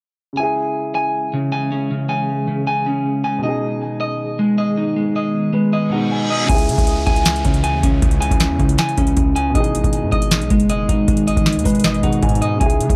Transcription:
0.33 grand piano C#3 G#3
0.37 ambient pad E3 G#3 C#4 G#4, grand piano E4, clean electric guitar G#5
0.43 grand piano G#4
0.95 clean electric guitar G#5
1.34 clean electric guitar C#3
1.52 clean electric guitar G#5
1.72 clean electric guitar C#4
1.91 clean electric guitar C#3
2.09 clean electric guitar G#5
2.48 clean electric guitar C#3
2.67 clean electric guitar G#5
2.86 clean electric guitar C#4
3.24 clean electric guitar G#5
3.39 grand piano B2 G#3
3.43 ambient pad D#3 B3, grand piano D#4, clean electric guitar D#5
3.49 grand piano G#4
4.01 clean electric guitar D#5
4.39 clean electric guitar G#3
4.58 clean electric guitar D#5
4.77 clean electric guitar D#4
4.96 clean electric guitar G#3
5.16 clean electric guitar D#5
5.53 clean electric guitar G#3, grand piano B4
5.73 grand piano D#5, clean electric guitar D#5, reverse cymbal
5.89 grand piano B2 G#3 D#4 F#5, clean electric guitar D#4
5.95 grand piano F#4
6.11 grand piano G#5
6.30 clean electric guitar D#5
6.44 grand piano C#3 G#3
6.49 808-style bass C#2, ambient pad C#3 E3 G#3 E4, grand piano E4, clean electric guitar G#5, kick, closed hi-hat, downlifter
6.55 grand piano G#4, closed hi-hat
6.68 808-style bass C#3, closed hi-hat
6.78 808-style bass C#2, kick, closed hi-hat
6.87 closed hi-hat
7.06 808-style bass C#2, clean electric guitar G#5, kick, closed hi-hat
7.16 closed hi-hat
7.25 snare, closed hi-hat
7.36 closed hi-hat
7.45 808-style bass C#2, clean electric guitar C#3, kick, closed hi-hat
7.54 closed hi-hat
7.64 clean electric guitar G#5, closed hi-hat
7.74 808-style bass D#2
7.83 808-style bass C#2, clean electric guitar C#4, kick, closed hi-hat
8.02 808-style bass C#2, clean electric guitar C#3, kick, closed hi-hat
8.11 closed hi-hat
8.21 clean electric guitar G#5, closed hi-hat
8.31 808-style bass C#2, kick, closed hi-hat
8.40 snare, closed hi-hat
8.50 808-style bass E2
8.59 808-style bass C#2, clean electric guitar C#3, kick, closed hi-hat
8.69 closed hi-hat
8.78 clean electric guitar G#5, snare, closed hi-hat
8.89 closed hi-hat
8.97 808-style bass C#2, clean electric guitar C#4, kick, closed hi-hat
9.07 closed hi-hat
9.17 808-style bass C#2, kick, closed hi-hat
9.36 clean electric guitar G#5, closed hi-hat
9.50 grand piano B2 G#3
9.55 808-style bass G#1, ambient pad B2 D#3 D#4, grand piano D#4, clean electric guitar D#5, kick, closed hi-hat
9.60 grand piano G#4, closed hi-hat
9.75 closed hi-hat
9.84 808-style bass G#1, kick, closed hi-hat
9.93 closed hi-hat
10.03 808-style bass G#2
10.12 808-style bass G#1, clean electric guitar D#5, kick, closed hi-hat
10.22 closed hi-hat
10.31 snare, closed hi-hat
10.41 808-style bass B1, closed hi-hat
10.50 808-style bass F#1, clean electric guitar G#3, kick, closed hi-hat
10.60 closed hi-hat
10.69 clean electric guitar D#5, closed hi-hat
10.89 808-style bass G#1, clean electric guitar D#4, kick, closed hi-hat
11.08 808-style bass G#1, clean electric guitar G#3, kick, closed hi-hat
11.17 closed hi-hat
11.27 clean electric guitar D#5, closed hi-hat
11.37 808-style bass G#1, kick, closed hi-hat
11.46 snare, closed hi-hat
11.53 808-style bass D#2, closed hi-hat
11.59 closed hi-hat
11.65 808-style bass G#1, clean electric guitar G#3, grand piano B4, kick, closed hi-hat, open hi-hat
11.70 closed hi-hat
11.75 closed hi-hat
11.80 closed hi-hat
11.84 grand piano D#5, clean electric guitar D#5, snare, closed hi-hat
11.94 closed hi-hat
12.01 808-style bass G#1, grand piano B2 G#3 D#4 F#5, clean electric guitar D#4, kick, closed hi-hat
12.06 grand piano F#4
12.13 closed hi-hat
12.22 808-style bass G#2, grand piano G#5, kick, closed hi-hat
12.29 closed hi-hat
12.35 closed hi-hat
12.42 clean electric guitar D#5, closed hi-hat
12.56 grand piano C#3 G#3
12.60 808-style bass C#2, ambient pad C#3 E3 E4, grand piano E4, clean electric guitar G#5, kick, closed hi-hat
12.66 grand piano G#4, closed hi-hat
12.80 808-style bass C#3, closed hi-hat
12.89 808-style bass C#2, kick, closed hi-hat

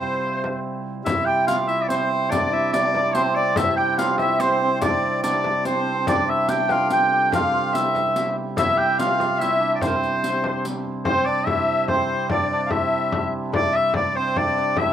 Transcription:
Already playing: pipe organ C3 G3, hammered dulcimer C4 E4, recorder C5, shawm C5
0.44 frame drum
1.03 pipe organ C3 G3, hammered dulcimer E4, shawm E5, recorder E5, riq, frame drum
1.25 hammered dulcimer G4, shawm G5, recorder G5
1.47 hammered dulcimer F4, shawm F5, recorder F5, riq, frame drum
1.67 hammered dulcimer E4, shawm E5, recorder E5, riq
1.82 shawm D5
1.88 hammered dulcimer C4, shawm C5, recorder C5, riq, frame drum
2.11 recorder C5
2.30 hammered dulcimer D4, shawm D5, recorder D5, riq, frame drum
2.51 hammered dulcimer E4, recorder E5
2.72 hammered dulcimer D4, shawm D5, recorder D5, riq, frame drum
2.93 hammered dulcimer D4, recorder D5, frame drum
3.15 hammered dulcimer C4, shawm C5, recorder C5, riq, frame drum
3.35 shawm D5, recorder D5
3.56 hammered dulcimer E4, shawm E5, recorder E5, riq, frame drum
3.77 hammered dulcimer G4, shawm G5, recorder G5
3.98 hammered dulcimer F4, recorder F5, shawm F5, riq, frame drum
4.18 hammered dulcimer E4, shawm E5, recorder E5, riq, frame drum
4.40 hammered dulcimer C4, shawm C5, recorder C5, riq, frame drum
4.62 hammered dulcimer C4, recorder C5
4.81 hammered dulcimer D4, shawm D5, recorder D5, riq, frame drum
5.03 frame drum
5.23 hammered dulcimer D4, shawm D5, recorder D5, riq, frame drum
5.44 hammered dulcimer D4, frame drum
5.65 hammered dulcimer C4, recorder C5, shawm C5, riq, frame drum
5.80 hammered dulcimer C4
5.94 hammered dulcimer C4
6.07 pipe organ C3 G3, hammered dulcimer D4, recorder D5, shawm D5, riq, frame drum
6.27 hammered dulcimer E4, recorder E5, shawm E5
6.48 hammered dulcimer G4, recorder G5, shawm G5, riq, frame drum
6.69 hammered dulcimer F4, shawm F5, riq, frame drum
6.86 hammered dulcimer A4, recorder G5, riq
6.91 hammered dulcimer G4, shawm G5, frame drum
7.13 hammered dulcimer G4
7.31 hammered dulcimer F4, recorder F5, shawm F5, riq, frame drum
7.54 hammered dulcimer F4
7.73 hammered dulcimer E4, recorder E5, shawm E5, riq, frame drum
7.95 riq, frame drum
8.16 riq, frame drum
8.56 hammered dulcimer E4, recorder E5, shawm E5, riq, frame drum
8.77 hammered dulcimer G4, shawm G5
8.98 hammered dulcimer F4, recorder F5, shawm F5, riq, frame drum
9.19 hammered dulcimer F4, riq, frame drum
9.33 recorder F5
9.38 hammered dulcimer E4, recorder E5, shawm E5, riq, frame drum
9.60 hammered dulcimer D4
9.75 shawm D5
9.81 hammered dulcimer C4, recorder C5, shawm C5, riq, frame drum
9.88 recorder A#4
9.96 recorder C5
10.03 riq
10.24 riq
10.44 frame drum
10.65 riq
10.85 frame drum
11.05 pipe organ C3 G3, hammered dulcimer C4, shawm C5, recorder C5, frame drum
11.25 hammered dulcimer D4, shawm D5, recorder D5
11.46 hammered dulcimer E4, shawm E5, recorder E5, frame drum
11.88 hammered dulcimer C4, shawm C5, recorder C5, frame drum
12.30 hammered dulcimer D4, recorder D5, shawm D5, frame drum
12.50 hammered dulcimer D4, recorder D5
12.65 recorder F5
12.70 hammered dulcimer E4, recorder E5, shawm E5, frame drum
13.12 frame drum
13.49 hammered dulcimer E4, recorder D5
13.54 hammered dulcimer D4, shawm D5, frame drum
13.73 recorder E5, shawm E5
13.94 hammered dulcimer D4, recorder D5, shawm D5, frame drum
14.15 hammered dulcimer C4, recorder C5, shawm C5
14.36 hammered dulcimer D4, recorder D5, shawm D5, frame drum
14.58 hammered dulcimer D4
14.76 hammered dulcimer E4, recorder E5, shawm E5, frame drum

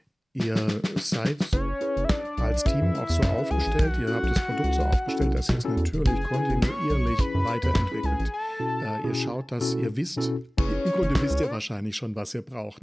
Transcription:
0.40 snare
0.56 snare
0.68 snare
0.84 snare
0.96 snare
1.12 snare
1.25 snare
1.40 snare
1.53 analog synth bass F#1, tine electric piano C#4 E4 G#4 B4, analog synth lead C#5, kick, closed hi-hat
1.81 tine electric piano C#4 E4 G#4 B4, closed hi-hat
1.97 analog synth bass F#1, closed hi-hat
2.04 analog synth lead E5
2.09 analog synth lead D5, kick, snare, clap
2.25 closed hi-hat
2.37 analog synth bass B1, closed hi-hat
2.54 closed hi-hat
2.65 analog synth bass F#2, tine electric piano C#4 E4 G#4 B4, analog synth lead E5, kick, closed hi-hat
2.82 analog synth bass F#2
2.95 closed hi-hat
3.10 analog synth bass E2, closed hi-hat
3.23 analog synth bass F#2, kick, snare, clap
3.38 tine electric piano C#4 E4 G#4 B4, closed hi-hat
3.50 analog synth bass C#2, analog synth lead G#5, closed hi-hat
3.67 analog synth bass A1, closed hi-hat
3.79 analog synth bass B1, analog synth lead F#5, kick, closed hi-hat
3.95 closed hi-hat
4.07 tine electric piano C#4 E4 F#4 A4, analog synth lead F#5, closed hi-hat
4.23 analog synth bass B1, closed hi-hat
4.36 kick, snare, clap
4.51 tine electric piano C#4 E4 F#4 A4, closed hi-hat
4.64 analog synth bass C#2, closed hi-hat
4.80 closed hi-hat
4.93 kick, closed hi-hat
5.08 tine electric piano C#4 E4 F#4 A4, closed hi-hat
5.20 analog synth bass B1, closed hi-hat
5.37 closed hi-hat
5.49 analog synth bass B2, kick, snare, clap
5.64 tine electric piano C#4 E4 F#4 A4
5.77 analog synth bass E2, closed hi-hat
5.93 analog synth bass E1, closed hi-hat
6.05 analog synth bass F#1, tine electric piano C#4 E4 G#4 B4, analog synth lead G#5, kick, closed hi-hat
6.21 closed hi-hat
6.34 tine electric piano C#4 E4 G#4 B4, closed hi-hat
6.50 analog synth bass F#1, closed hi-hat
6.62 analog synth lead C#6, kick, snare, clap
6.90 analog synth bass B1, closed hi-hat
7.07 closed hi-hat
7.18 analog synth bass F#2, tine electric piano C#4 E4 G#4 B4, analog synth lead B5, kick, closed hi-hat
7.35 analog synth bass F#2
7.47 closed hi-hat
7.63 analog synth bass E2, analog synth lead B5, closed hi-hat
7.75 analog synth bass F#2, kick, snare, clap
7.92 tine electric piano C#4 E4 G#4 B4
8.03 analog synth bass C#2, analog synth lead G#5, closed hi-hat
8.19 analog synth bass A1, closed hi-hat
8.33 analog synth lead A5
8.60 tine electric piano B2 C#4 E4 F#4 A4
9.04 tine electric piano B2 C#4 E4 F#4 G#4, analog synth lead G#5
9.60 tine electric piano B2 C#4 E4 F#4 A4
10.17 tine electric piano B2 C#4 E4 F#4 A4
10.58 analog synth bass F#1, tine electric piano C#4 E4 G#4 B4, analog synth lead C#5, kick, crash
10.86 closed hi-hat
11.02 analog synth bass F#1, closed hi-hat
11.14 tine electric piano C#4 E4 G#4 B4, kick, snare, clap
11.30 analog synth bass C#2
11.43 analog synth lead E5, closed hi-hat

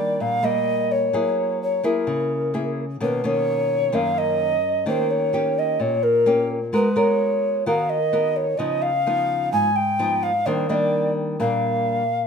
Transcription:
Already playing: nylon-string guitar D#3 G3 A#3 D4, ocarina D5
0.20 nylon-string guitar A#2, ocarina F5
0.43 nylon-string guitar G3 A#3, ocarina D#5
0.91 ocarina C#5
1.13 nylon-string guitar F#3 A#3 E4 G#4
1.62 ocarina C#5
1.83 nylon-string guitar A#3 E4 G#4, ocarina A#4
2.07 nylon-string guitar C#3
2.54 nylon-string guitar A#3 E4 G#4
3.00 nylon-string guitar B2 D#3 A#3 C#4, ocarina B4
3.24 nylon-string guitar D#3 A#3 C#4, ocarina C#5
3.92 nylon-string guitar F#2 D#3 A#3 C#4, ocarina F5
4.18 ocarina D#5
4.86 nylon-string guitar D#3 A#3 C#4 G4, ocarina C5
5.10 ocarina C#5
5.33 nylon-string guitar A#3 C#4 G4
5.59 ocarina D#5
5.80 nylon-string guitar A#2, ocarina C#5
6.03 ocarina A#4
6.26 nylon-string guitar A#3 C#4 G4
6.73 nylon-string guitar G#3 B3 F#4 A#4, ocarina B4
6.96 nylon-string guitar B3 F#4 A#4, ocarina C#5
7.66 nylon-string guitar D#3 B3 F#4 A#4, ocarina F5
7.89 ocarina D#5
8.13 nylon-string guitar B3 F#4 A#4
8.36 ocarina C#5
8.58 nylon-string guitar C#3 F3 B3 D#4, ocarina D#5
8.82 ocarina F5
9.07 nylon-string guitar F3 B3 D#4
9.52 nylon-string guitar G#2, ocarina G#5
9.76 ocarina G5
9.99 nylon-string guitar F3 B3 D#4
10.23 ocarina F5
10.46 nylon-string guitar D#3 G3 A#3 D4, ocarina C5
10.69 nylon-string guitar G3 A#3 D4, ocarina D#5
10.74 ocarina D5
11.40 nylon-string guitar A#2 G3 A#3 D4, ocarina F5

